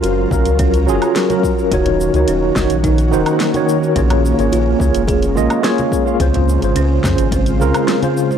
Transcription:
Already playing: F#3 C#4 F4 A#4
0.03 F#1 F#4, closed hi-hat, shaker
0.31 A#1 F#3 C#4 A#4 F5, kick, high conga, shaker
0.45 C#2, closed hi-hat, shaker
0.59 C#4, kick, closed hi-hat, shaker
0.74 closed hi-hat, shaker
0.87 F#1 F#3 C#4 F4 G#4, high conga, shaker
1.02 closed hi-hat, low woodblock, shaker
1.16 F4, snare, closed hi-hat, shaker
1.30 F#3 C#4 F4 A#4, closed hi-hat, high conga, shaker
1.43 kick, shaker
1.59 shaker
1.71 D#1 D#3 A#3 C#4 D#4 F#4 C#5, kick, closed hi-hat, high conga, shaker
1.86 closed hi-hat, low conga
2.01 shaker
2.14 C#2 D#3 D#4 F#4 C#5, closed hi-hat, high conga, shaker
2.28 D#1 C#4, closed hi-hat, shaker
2.55 F#1 D#3 D#4 F#4 C#5, kick, snare, high conga, shaker
2.70 A#1, closed hi-hat, shaker
2.84 D#4, kick, closed hi-hat, shaker
2.98 closed hi-hat, shaker
3.11 D#1 D#3 D#4 F#4 C5, high conga, shaker
3.26 closed hi-hat, low woodblock, shaker
3.40 F#4, snare, closed hi-hat, shaker
3.54 D#3 D#4 F#4 C#5, closed hi-hat, high conga, shaker
3.69 shaker
3.83 shaker
3.96 A#1 G#3 A#3 C#4 F4 G#4 C#5, kick, closed hi-hat, high conga, shaker
4.10 closed hi-hat, low conga, low woodblock
4.25 shaker
4.38 G#1 A#3 F4 G#4 C#5, closed hi-hat, high conga, shaker
4.52 A#1 F4, closed hi-hat, shaker
4.79 C#2 A#3 F4 G#4 C#5, kick, high conga, shaker
4.94 F1, closed hi-hat, shaker
5.08 G#4, kick, closed hi-hat, shaker
5.23 closed hi-hat, shaker
5.35 A#1 A#3 F4 G#4 D#5, high conga, shaker
5.50 closed hi-hat, low woodblock, shaker
5.62 A#3 F4 G#4 C#5, snare, closed hi-hat, shaker
5.78 closed hi-hat, high conga, shaker
5.92 kick, shaker
6.05 A#3 F4 G#4 F5, shaker
6.19 C#2 C#3 C4 F4 C5, kick, closed hi-hat, high conga, shaker
6.34 closed hi-hat, muted conga, low conga
6.49 shaker
6.62 G#1 C#3 F4 C5, closed hi-hat, high conga, shaker
6.76 C#2 C#4, closed hi-hat, muted conga, shaker
7.04 F2 C#3 C#4 F4 C5, kick, snare, high conga, shaker
7.18 G#1, closed hi-hat, shaker
7.32 C4, kick, closed hi-hat, muted conga, shaker
7.46 closed hi-hat, shaker
7.60 C#2 C#3 F4 A#4, high conga, shaker
7.74 closed hi-hat, muted conga, low woodblock, shaker
7.88 C4, snare, closed hi-hat, shaker
8.02 C#3 F4 C5, closed hi-hat, high conga, shaker
8.17 shaker
8.31 muted conga, shaker

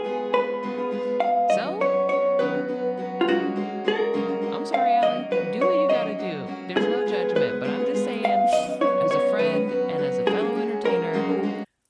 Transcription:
Already playing: G#4
0.04 G#3 B3 F4 G#4
0.33 G#3 B3 F4 G#4 B4
0.63 C#3 G#3 B3 F4 G#4
0.77 B3 F4 G#4
0.91 G#3 B3 F4 G#4
1.20 G#3 B3 F4 G#4 F5
1.50 D#3 F#3 B3 C#4 F#4 D#5
1.65 B3 C#4 F#4
1.80 F#3 B3 C#4 F#4 C#5
2.09 F#3 B3 C#4 F#4 C#5
2.39 D#3 F#3 B3 C#4 F#4 B4
2.54 B3 C#4 F#4
2.68 F#3 B3 C#4 F#4
2.97 F#3 B3 C#4 F#4
3.21 F4
3.27 F#2 C#3 G#3 A#3 C#4 F#4
3.42 G#3 A#3 C#4 F#4
3.56 G#3 A#3 C#4 F#4
3.84 G#3 A#3 C#4 F#4 A#4
4.13 F#2 C#3 G#3 A#3 C#4 F#4
4.28 G#3 A#3 C#4 F#4
4.42 G#3 A#3 C#4 F#4
4.72 G#3 A#3 C#4 F#4 F5
5.01 D#3 F#3 A#3 C#4 F#4 D#5
5.16 A#3 C#4 F#4
5.31 F#3 A#3 C#4 F#4 B4
5.59 F#3 A#3 C#4 F#4 C#5
5.89 D#3 F#3 A#3 C#4 F#4 D#5
6.04 A#3 C#4 F#4
6.18 F#3 A#3 C#4 F#4
6.46 F#3 A#3 C#4 F#4
6.76 C#3 G#3 B3 F4 G#4
6.91 B3 F4 G#4
7.06 G#3 B3 F4 G#4
7.35 G#3 B3 F4 G#4 B4
7.64 C#3 G#3 B3 F4 G#4
7.79 B3 F4 G#4
7.94 G#3 B3 F4 G#4
8.23 G#3 B3 F4 G#4 F5
8.53 D#3 F#3 B3 C#4 F#4 D#5
8.66 B3 C#4 F#4
8.81 F#3 B3 C#4 F#4 C#5
9.11 F#3 B3 C#4 F#4 C#5
9.39 D#3 F#3 B3 C#4 F#4 B4
9.54 B3 C#4 F#4
9.67 F#3 B3 C#4 F#4
9.98 F#3 B3 C#4 F#4
10.26 F#2 C#3 G#3 A#3 C#4 F#4 G#4
10.40 G#3 A#3 C#4 F#4
10.55 G#3 A#3 C#4 F#4
10.84 G#3 A#3 C#4 F#4 A#4
11.13 F#2 C#3 G#3 A#3 C#4 F#4
11.28 G#3 A#3 C#4 F#4
11.43 G#3 A#3 C#4 F#4

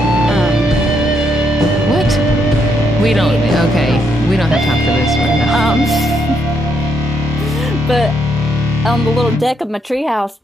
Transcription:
Already playing: A#1 D2 A2 D3 G#5
0.04 A5
0.28 D5, open hi-hat
0.69 D1 D2 A2 D3, kick, open hi-hat
1.15 open hi-hat
1.59 G1, snare, open hi-hat
2.03 D2 A2 D3, kick, open hi-hat
2.28 kick
2.51 A1 D2 A2 D3, kick, open hi-hat
3.00 open hi-hat
3.48 A#1 D2 A2 D3, snare, open hi-hat
3.99 open hi-hat
4.51 D1 D2 A2 D3 F5

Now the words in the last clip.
Um, what? We don't. Okay, we don't have time for this right now. Um, But on the little deck of my treehouse,